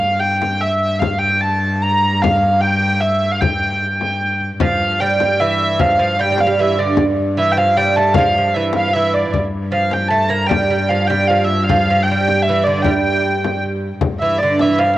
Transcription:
Already playing: viola da gamba G2, hurdy-gurdy F5
0.03 frame drum
0.20 hurdy-gurdy G5
0.42 frame drum
0.61 hurdy-gurdy E5, frame drum
1.00 hurdy-gurdy F5, frame drum
1.19 hurdy-gurdy G5
1.23 frame drum
1.41 hurdy-gurdy A5
1.82 hurdy-gurdy A#5, frame drum
2.22 hurdy-gurdy F5, frame drum
2.44 frame drum
2.61 hurdy-gurdy G5
3.00 hurdy-gurdy E5, frame drum
3.31 hurdy-gurdy F5
3.41 hurdy-gurdy G5, frame drum
4.01 frame drum
4.40 frame drum
4.59 viola da gamba G2, lute F3, hurdy-gurdy F5, frame drum
4.81 frame drum
5.00 lute G3, hurdy-gurdy G5
5.20 frame drum
5.40 lute E3, hurdy-gurdy E5, frame drum
5.79 lute F3, hurdy-gurdy F5, frame drum
5.99 lute F3, frame drum
6.19 lute G3, hurdy-gurdy G5
6.32 lute G3
6.38 hurdy-gurdy F5, frame drum
6.47 lute G3
6.59 lute E3, hurdy-gurdy E5, frame drum
6.79 lute D3, hurdy-gurdy D5
6.97 frame drum
7.17 frame drum
7.38 lute E3, hurdy-gurdy E5
7.52 hurdy-gurdy G5
7.57 lute F3, hurdy-gurdy F5
7.76 lute G3, hurdy-gurdy G5, frame drum
7.96 lute A3, hurdy-gurdy A5
8.14 lute F3, hurdy-gurdy F5, frame drum
8.34 lute F3, frame drum
8.54 lute E3, hurdy-gurdy E5
8.73 hurdy-gurdy F5, frame drum
8.88 lute F3
8.93 lute E3, hurdy-gurdy E5, frame drum
9.14 hurdy-gurdy D5, frame drum
9.34 viola da gamba G2, frame drum
9.54 frame drum
9.72 lute F3, hurdy-gurdy F5
9.91 hurdy-gurdy G5, frame drum
10.09 lute A3, hurdy-gurdy A5
10.13 frame drum
10.29 lute A#3, hurdy-gurdy A#5
10.47 lute G3, hurdy-gurdy G5
10.51 frame drum
10.70 lute G3, frame drum
10.89 lute F3, hurdy-gurdy F5
11.08 lute G3, hurdy-gurdy G5, frame drum
11.28 lute F3, hurdy-gurdy F5, frame drum
11.45 hurdy-gurdy E5
11.64 hurdy-gurdy F5
11.69 lute F3, frame drum
11.89 lute F3, frame drum
12.03 hurdy-gurdy G5
12.11 lute G3
12.28 frame drum
12.42 hurdy-gurdy E5
12.48 lute E3, frame drum
12.64 lute D3, hurdy-gurdy D5
12.82 lute G3, hurdy-gurdy G5, frame drum
13.44 frame drum
13.64 frame drum
14.01 viola da gamba G2, frame drum
14.20 lute E3, hurdy-gurdy E5
14.39 lute D3, hurdy-gurdy D5, frame drum
14.59 lute E3, hurdy-gurdy E5, frame drum
14.79 lute F3, hurdy-gurdy F5
14.93 lute F3

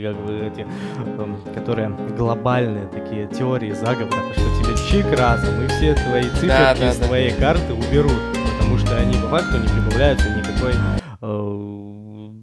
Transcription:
0.13 nylon-string guitar F2 D#3 G#3 C4
0.38 nylon-string guitar D#3 G#3 C4
0.66 nylon-string guitar C3
0.80 nylon-string guitar D#3 G#3 C4
1.05 nylon-string guitar D#3 G#3 C4
1.19 nylon-string guitar F2 D#3 G#3 C4
1.45 nylon-string guitar D#3 G#3 C4
1.57 nylon-string guitar D#3 G#3 C4
1.72 nylon-string guitar C3
1.97 nylon-string guitar D#3 G#3 C4
2.25 nylon-string guitar A#2 G#3 C#4 F4
2.50 nylon-string guitar G#3 C#4 F4
2.78 nylon-string guitar F2
2.92 nylon-string guitar G#3 C#4 F4
3.30 nylon-string guitar D#3 A#3 C#4 G4
3.69 nylon-string guitar A#3 C#4 G4
3.84 nylon-string guitar A#2, mandolin A#4
4.10 nylon-string guitar A#3 C#4 G4, mandolin C5
4.37 upright bass F1, nylon-string guitar F3 C4 D#4 G#4, kick, cross-stick, crash
4.62 nylon-string guitar C4 D#4 G#4, mandolin D#5, cross-stick, ride
4.73 upright bass F1, kick, ride
4.89 upright bass C2, nylon-string guitar C3, mandolin D#5, kick, cross-stick, ride
5.03 nylon-string guitar C4 D#4 G#4
5.16 mandolin F5, cross-stick, ride
5.26 upright bass C2, nylon-string guitar C4 D#4 G#4, kick, ride
5.42 upright bass F1, nylon-string guitar F3 C4 D#4 G#4, kick, cross-stick, ride
5.67 nylon-string guitar C4 D#4 G#4, mandolin G#5, cross-stick, ride
5.80 upright bass C2, kick, ride
5.95 upright bass C2, nylon-string guitar C3, mandolin G5, kick, cross-stick, ride
6.09 nylon-string guitar C4 D#4 G#4
6.22 mandolin F5, ride
6.32 upright bass C2, nylon-string guitar G#3 C#4 F4, kick, cross-stick, ride
6.49 upright bass A#1, nylon-string guitar A#2, kick, cross-stick, ride
6.74 nylon-string guitar G#3 C#4 F4, cross-stick, ride
6.86 upright bass A#1, kick, ride
7.02 upright bass F2, nylon-string guitar F2, kick, cross-stick, ride
7.16 nylon-string guitar G#3 C#4 F4
7.28 cross-stick, ride
7.38 upright bass D2, kick, ride
7.55 upright bass D#2, nylon-string guitar D#3 A#3 C#4 G4, kick, cross-stick, ride
7.80 nylon-string guitar A#3 C#4 G4, cross-stick, ride
7.91 upright bass A#1, nylon-string guitar A#3 C#4 G4, kick, ride
8.07 upright bass A#1, nylon-string guitar A#2, mandolin A#4, kick, cross-stick, ride
8.32 nylon-string guitar A#3 C#4 G4, mandolin C5, ride
8.44 upright bass A#1, kick, cross-stick, ride
8.60 upright bass G#1, nylon-string guitar G#2 G3 C4 D#4, kick, cross-stick, ride
8.86 mandolin D#5, cross-stick, ride
8.97 upright bass G#1, nylon-string guitar G3 C4 D#4, kick, ride
9.13 upright bass D#2, nylon-string guitar D#3, mandolin D#5, kick, cross-stick, ride
9.27 nylon-string guitar G3 C4 D#4
9.38 mandolin F5, cross-stick, ride
9.50 upright bass D#2, nylon-string guitar G3 C4 D#4, kick, ride
9.66 upright bass G#1, nylon-string guitar G#2 G3 C4 D#4, kick, cross-stick, ride
9.91 mandolin G#5, cross-stick, ride
10.02 upright bass D#2, nylon-string guitar G3 C4 D#4, kick, ride
10.18 upright bass D#2, nylon-string guitar D#3, mandolin G5, kick, cross-stick, ride
10.34 nylon-string guitar G3 C4 D#4
10.44 mandolin F5, ride
10.55 upright bass G#1, nylon-string guitar F3 A#3 D4, kick, cross-stick, ride
10.71 upright bass G1, nylon-string guitar G2, kick, cross-stick, ride

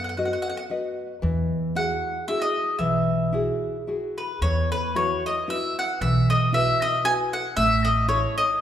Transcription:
Already playing: upright bass F#2, nylon-string guitar B3
0.04 mandolin F#5
0.09 mandolin F#5
0.17 nylon-string guitar F#4 B4 D#5, mandolin F#5
0.25 mandolin F#5
0.33 mandolin F#5
0.42 mandolin F#5
0.49 mandolin F#5
0.57 mandolin F#5
0.70 nylon-string guitar F#4 B4 D#5
1.22 upright bass E2, nylon-string guitar E3
1.75 nylon-string guitar E4 F#4 G#4, mandolin F#5
2.28 nylon-string guitar E4 F#4 G#4, mandolin E5
2.42 mandolin D#5
2.79 upright bass B1, nylon-string guitar E3, mandolin E5
3.32 nylon-string guitar E4 F#4 G#4
3.87 nylon-string guitar E4 F#4 G#4
4.18 mandolin B4
4.42 upright bass E2, nylon-string guitar E3, mandolin C#5
4.72 mandolin B4
4.95 nylon-string guitar E4 F#4 B4, mandolin C#5
5.26 mandolin D#5
5.48 nylon-string guitar E4 F#4 B4, mandolin E5
5.79 mandolin F#5
6.01 upright bass B1, nylon-string guitar E3, mandolin E5
6.30 mandolin D#5
6.53 nylon-string guitar E4 F#4 B4, mandolin E5
6.82 mandolin D#5
7.04 nylon-string guitar E4 F#4 B4, mandolin G#5
7.33 mandolin F#5
7.57 upright bass A1, nylon-string guitar A3, mandolin E5
7.85 mandolin D#5
8.08 nylon-string guitar E4 A4 C#5, mandolin C#5
8.38 mandolin D#5

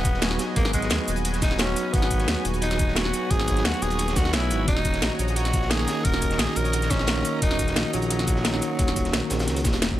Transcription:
Already playing: analog synth bass D#1, tine electric piano F#3 B3 D#4 G#4, tenor saxophone B3, analog synth pad F#4 B4 D#5 G#5
0.05 kick, closed hi-hat, cabasa
0.14 snare
0.20 tine electric piano F#3 B3 D#4 F#4, snare, closed hi-hat
0.31 snare
0.39 snare, closed hi-hat, cabasa
0.53 analog synth bass G#1, tine electric piano F#3 B3, tenor saxophone A#3, kick, closed hi-hat
0.57 tine electric piano D#4 G#4
0.65 snare, closed hi-hat
0.73 tenor saxophone G#3, kick, closed hi-hat, cabasa
0.82 snare, closed hi-hat
0.90 analog synth bass D#2, snare, closed hi-hat
1.08 analog synth bass D#1, closed hi-hat, cabasa
1.16 closed hi-hat, cabasa
1.25 closed hi-hat
1.33 snare, closed hi-hat, cabasa
1.42 tenor saxophone D#4, kick, snare, closed hi-hat, cabasa
1.51 snare
1.57 tine electric piano F#3 B3 D#4 F#4, tenor saxophone C#4, snare, closed hi-hat
1.67 snare
1.76 closed hi-hat, cabasa
1.90 analog synth bass G#1, tine electric piano F#3 B3, tenor saxophone B3, analog synth pad C#5, kick, closed hi-hat
1.95 tine electric piano D#4 G#4, closed hi-hat
2.02 snare
2.11 kick, closed hi-hat, cabasa
2.19 snare, closed hi-hat
2.28 analog synth bass D#2, snare, closed hi-hat
2.45 analog synth bass D#1, closed hi-hat, cabasa
2.54 closed hi-hat, cabasa
2.62 tenor saxophone D#4, closed hi-hat
2.71 snare, closed hi-hat, cabasa
2.79 kick, closed hi-hat, cabasa
2.88 snare
2.95 tine electric piano F#3 B3 D#4 F#4, tenor saxophone F#4, snare, closed hi-hat
3.05 snare
3.14 closed hi-hat, cabasa
3.27 analog synth bass G#1, tine electric piano F#3 B3, tenor saxophone G#4, kick, closed hi-hat
3.32 tine electric piano D#4 G#4
3.39 snare, closed hi-hat
3.48 kick, closed hi-hat, cabasa
3.57 snare, closed hi-hat
3.65 analog synth bass D#2, tenor saxophone F#4, snare, closed hi-hat
3.74 closed hi-hat
3.82 analog synth bass D#1, tenor saxophone G#4, closed hi-hat, cabasa
3.90 closed hi-hat, cabasa
3.99 closed hi-hat
4.08 snare, closed hi-hat, cabasa
4.16 analog synth bass D#2, tenor saxophone F#4, kick, snare, closed hi-hat, cabasa
4.25 snare
4.33 analog synth bass B1, tenor saxophone E4, snare, closed hi-hat
4.42 snare
4.49 analog synth bass G#1, tine electric piano F#3 B3 D#4 B4, closed hi-hat, cabasa
4.64 analog synth bass D#1, tine electric piano D#3 A#3, tenor saxophone D#4, analog synth pad D#5 A#5, kick, closed hi-hat
4.69 tine electric piano C#4 F#4
4.77 snare
4.85 kick, closed hi-hat, cabasa
4.93 snare, closed hi-hat
5.02 analog synth bass A#1, snare, closed hi-hat
5.19 analog synth bass A#1, closed hi-hat, cabasa
5.28 tenor saxophone G#4, closed hi-hat, cabasa
5.36 tenor saxophone F#4, closed hi-hat
5.45 snare, closed hi-hat, cabasa
5.53 kick, closed hi-hat, cabasa
5.62 snare
5.69 tine electric piano D#3 A#3 C#4 D#4, tenor saxophone G#4, snare, closed hi-hat
5.79 snare
5.88 snare, closed hi-hat, cabasa
6.02 analog synth bass D#1, tine electric piano D#3 A#3, tenor saxophone A#4, kick, closed hi-hat
6.06 tine electric piano C#4 F#4
6.13 snare, closed hi-hat
6.22 kick, closed hi-hat, cabasa
6.31 snare, closed hi-hat
6.39 analog synth bass A#1, tenor saxophone G#4, snare, closed hi-hat
6.56 analog synth bass A#1, tenor saxophone A#4, closed hi-hat, cabasa
6.65 closed hi-hat, cabasa
6.73 closed hi-hat
6.82 snare, closed hi-hat, cabasa
6.90 tenor saxophone C#4, kick, snare, closed hi-hat, cabasa
6.99 snare
7.06 tine electric piano D#3 A#3 C#4 D#4, snare, closed hi-hat
7.16 snare
7.25 closed hi-hat, cabasa
7.38 analog synth bass D#1, tine electric piano D#3 A#3, tenor saxophone D#4, kick, closed hi-hat
7.43 tine electric piano C#4 F#4, closed hi-hat
7.51 snare
7.59 kick, closed hi-hat, cabasa
7.67 snare, closed hi-hat
7.76 analog synth bass A#1, snare, closed hi-hat
7.93 analog synth bass A#1, tenor saxophone F#3, closed hi-hat, cabasa
8.02 closed hi-hat, cabasa
8.11 closed hi-hat
8.19 snare, closed hi-hat, cabasa
8.28 kick, closed hi-hat, cabasa
8.36 snare
8.43 tine electric piano D#3 A#3 C#4 D#4, snare, closed hi-hat
8.54 snare
8.62 closed hi-hat, cabasa
8.76 analog synth bass D#1, tine electric piano D#3 A#3, kick, closed hi-hat
8.80 tine electric piano C#4 F#4
8.87 snare, closed hi-hat
8.96 kick, closed hi-hat, cabasa
9.05 snare, closed hi-hat
9.13 analog synth bass A#1, snare, closed hi-hat
9.30 analog synth bass A#1, snare, closed hi-hat, cabasa
9.39 snare, closed hi-hat, cabasa
9.47 analog synth bass C#2, snare, closed hi-hat
9.56 closed hi-hat, cabasa
9.64 analog synth bass A#1, kick, snare, closed hi-hat, cabasa
9.73 analog synth bass D#1, snare, closed hi-hat
9.82 snare, closed hi-hat
9.91 kick, snare

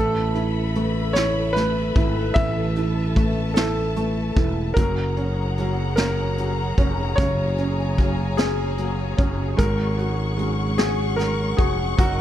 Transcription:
Already playing: fretless electric bass A1, steel-string acoustic guitar A3 B3 E4 A4, felt piano A3, grand piano A4, string section A4 B4 E5 B5
0.35 steel-string acoustic guitar B3 E4 A4, felt piano E4, closed hi-hat
0.74 steel-string acoustic guitar A3 B3 E4 A4, felt piano A3, closed hi-hat
1.13 steel-string acoustic guitar B3 E4 A4, felt piano E4, grand piano C#5, snare, closed hi-hat
1.18 steel-string acoustic guitar A3
1.53 steel-string acoustic guitar A3 B3, felt piano A3, grand piano B4, snare, closed hi-hat
1.57 steel-string acoustic guitar E4 A4
1.95 fretless electric bass G#1, steel-string acoustic guitar B3 E4 A4, felt piano E4, kick, closed hi-hat
2.34 fretless electric bass A1, felt piano E3, steel-string acoustic guitar A3 B3 E4 A4, grand piano E5, string section A5, kick, closed hi-hat
2.75 steel-string acoustic guitar B3 E4 A4, felt piano E4, closed hi-hat
3.14 steel-string acoustic guitar A3 B3 E4 A4, felt piano A3, kick, closed hi-hat
3.54 steel-string acoustic guitar A3 B3 E4 A4, felt piano E4, grand piano A4, snare, closed hi-hat
3.96 steel-string acoustic guitar A3 B3 E4 A4, felt piano A3, closed hi-hat
4.36 fretless electric bass E1, steel-string acoustic guitar B3 E4 A4, felt piano E4, kick, closed hi-hat
4.74 fretless electric bass F#1, steel-string acoustic guitar F#3 A#3, felt piano F#3, string section G#4 C#5 F#5 A#5, grand piano A#4, kick, closed hi-hat
4.78 steel-string acoustic guitar C#4 F#4 G#4
5.17 felt piano C#4, steel-string acoustic guitar C#4 F#4 G#4, closed hi-hat
5.57 felt piano F#3, steel-string acoustic guitar A#3 C#4 F#4 G#4, closed hi-hat
5.96 steel-string acoustic guitar F#3 A#3 C#4 F#4 G#4, felt piano C#4, grand piano A#4, snare, closed hi-hat
6.37 felt piano F#3, steel-string acoustic guitar A#3 C#4 F#4 G#4, closed hi-hat
6.78 fretless electric bass F1, felt piano C#4, steel-string acoustic guitar C#4 F#4 G#4, kick, closed hi-hat
7.16 fretless electric bass F#1, felt piano C#3, steel-string acoustic guitar F#3 A#3 C#4, grand piano C#5, string section G#5, kick, closed hi-hat
7.20 steel-string acoustic guitar F#4 G#4
7.58 felt piano C#4, steel-string acoustic guitar F#4 G#4, closed hi-hat
7.62 steel-string acoustic guitar C#4
7.98 felt piano F#3, steel-string acoustic guitar A#3 C#4 F#4 G#4, kick, closed hi-hat
8.37 steel-string acoustic guitar F#3 A#3 C#4 F#4 G#4, felt piano C#4, grand piano G#4, snare, closed hi-hat
8.78 felt piano F#3, steel-string acoustic guitar A#3 C#4 F#4, closed hi-hat
8.83 steel-string acoustic guitar G#4
9.17 fretless electric bass F#1, felt piano C#4, steel-string acoustic guitar F#4 G#4, kick, closed hi-hat
9.23 steel-string acoustic guitar C#4
9.57 fretless electric bass G#1, steel-string acoustic guitar G#2 C#3 F#3 C#4 F#4, felt piano G#3, grand piano A#4, string section F#5 C#6, kick, closed hi-hat
9.61 steel-string acoustic guitar G#4
9.97 steel-string acoustic guitar C#4 F#4 G#4, felt piano F#4, closed hi-hat
10.02 steel-string acoustic guitar F#3
10.37 steel-string acoustic guitar F#3 C#4 F#4, felt piano G#3, closed hi-hat
10.42 steel-string acoustic guitar G#4
10.77 steel-string acoustic guitar G#2 C#3 F#3 C#4 F#4 G#4, felt piano F#4, grand piano G#4, snare, closed hi-hat
11.16 steel-string acoustic guitar F#3 C#4, felt piano G#3, grand piano A#4, snare, closed hi-hat
11.21 steel-string acoustic guitar F#4 G#4
11.57 fretless electric bass F1, steel-string acoustic guitar C#4 F#4 G#4, felt piano F#4, grand piano G#4, kick, closed hi-hat
11.61 steel-string acoustic guitar F#3
11.97 fretless electric bass F#1, felt piano F#3, steel-string acoustic guitar F#3 C#4 D#4 A#4, grand piano F#4, string section A#4 D#5, kick, closed hi-hat

